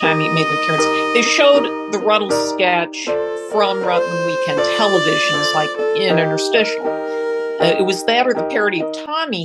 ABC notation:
X:1
M:4/4
L:1/8
Q:"Swing" 1/4=79
K:Eb
V:1 name="Viola"
e6 z2 | [K:Dphr] A B c2 d3 A | G B B3 z3 |]
V:2 name="Ukulele"
[EGB] [EB] [EGB] [EB] [EGB] [EB] [EGBd]2 | [K:Dphr] [FAcd] [Fd] [FAcd]2 [FAcd]2 [FAcd] [FAd] | [EGBe] [EBe] [EGBe]2 [EGBe]2 [EGBe] [EBe] |]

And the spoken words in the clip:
time he made an appearance. They showed the Rutle sketch from Rutland Weekend Television is like in interstitial. Uh, it was that or the parody of Tommy